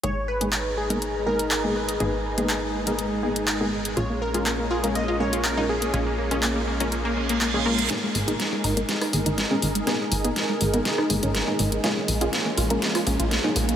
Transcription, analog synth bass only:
\new Staff \with { instrumentName = "Analog synth bass" } { \clef bass \time 4/4 \key gis \dorian \tempo 4 = 122 gis,,1 | gis,,1 | ais,,1 | ais,,1 |
r8 gis,,8 r8 gis,,8 r8 gis,,16 gis,,8 r16 gis,,8 | r8 gis,,8 r8 gis,,8 r8 gis,,16 gis,,8 r16 gis,,8 | r8 ais,,8 r8 ais,,8 r8 ais,,16 ais,,8 r16 ais,,8 | }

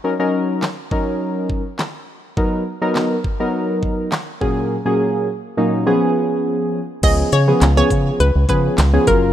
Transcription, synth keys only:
\new Staff \with { instrumentName = "Synth keys" } { \time 4/4 \key cis \mixolydian \tempo 4 = 103 <fis cis' dis' ais'>16 <fis cis' dis' ais'>8. r8 <fis cis' dis' ais'>4~ <fis cis' dis' ais'>16 r4 r16 | <fis b dis' ais'>8 r16 <fis b dis' ais'>8 r8 <fis b dis' ais'>4~ <fis b dis' ais'>16 r8 <ais, fis ais cis' gis'>8 | r16 <ais, fis ais cis' gis'>8. r8 <ais, fis ais cis' dis'>8 <eis b cis' gis'>4. r8 | <eis b cis' gis'>8 r16 <eis b cis' gis'>16 r16 <eis b cis' gis'>8. r8 <eis b cis' gis'>8 r16 <eis b cis' gis'>16 <fis cis' eis' ais'>8 | }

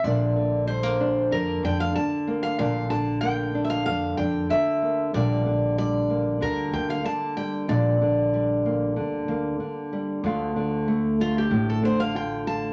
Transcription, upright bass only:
\new Staff \with { instrumentName = "Upright bass" } { \clef bass \time 4/4 \key d \minor \tempo 4 = 94 bes,,2 f,8 f,8 r4 | bes,,2 f,8 f,8 r4 | bes,,2 d,8 d,8 r4 | bes,,2 d,8 d,8 r4 |
d,2 a,,2 | }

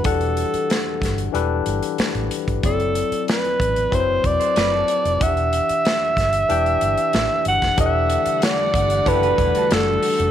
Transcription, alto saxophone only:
\new Staff \with { instrumentName = "Alto saxophone" } { \time 4/4 \key e \minor \tempo 4 = 93 a'2 r2 | a'4 b'4 c''8 d''4. | e''2.~ e''8 fis''8 | e''4 d''4 b'4 a'4 | }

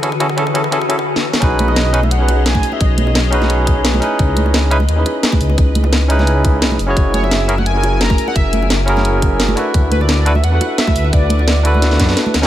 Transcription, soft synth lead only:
\new Staff \with { instrumentName = "Soft synth lead" } { \time 4/4 \key b \major \tempo 4 = 173 r1 | r8 b'16 dis''4 e''16 fis''4 gis''8. e''16 | dis''4 r2. | r1 |
r1 | r8 cis''16 e''4 fis''16 gis''4 ais''8. fis''16 | e''4 r2. | r8 b'16 d''4 e''16 fis''4 e''4 |
d''2. r4 | }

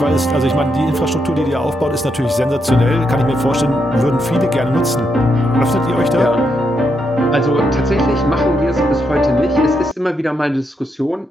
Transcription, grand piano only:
\new Staff \with { instrumentName = "Grand piano" } { \time 6/8 \key bes \major \tempo 4. = 49 f,8 d''8 a'8 bes'8 a'8 d''8 | bes,,8 c'8 d''8 c''8 d''8 f'8 | bes,,8 c'8 d''8 c''8 d''8 f'8 | c,8 c'8 d''8 c''8 d''8 ees'8 | }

